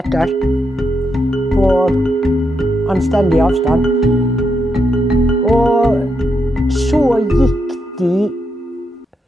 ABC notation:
X:1
M:5/4
L:1/8
Q:1/4=166
K:Ablyd
V:1 name="Marimba"
C A C2 A2 C A C A | C A C2 A2 C A C A | =B, ^G B,2 G2 B, G B, G | C A C2 A2 C A C A |
F z8 z |]
V:2 name="Upright bass" clef=bass
F,,, z C,,2 F,,,2 C,,2 F,,, z | A,,, z E,,2 A,,,2 E,,2 A,,, z | =E,,, z =B,,,2 E,,,2 B,,,2 E,,, z | F,,, z C,,2 F,,,2 C,,2 F,,, z |
F,,, z8 z |]